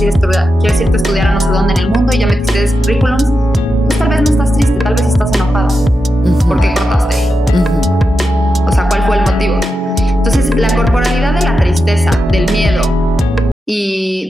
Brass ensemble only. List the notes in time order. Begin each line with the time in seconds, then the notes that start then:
Already playing: D4 E4 G#4
1.76 A3 C#4
4.62 A3 B3 D4
7.47 F#3 A3 E4 G#5
10.33 D4 G#4
13.19 A3 C#4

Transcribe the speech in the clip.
ir a quieres irte a estudiar a no sé dónde en el mundo y ya metiste currículums. Pues tal vez no estás triste, tal vez estás enojada porque cortaste. O sea, ¿cuál fue el motivo? Entonces, la corporalidad de la tristeza, del miedo y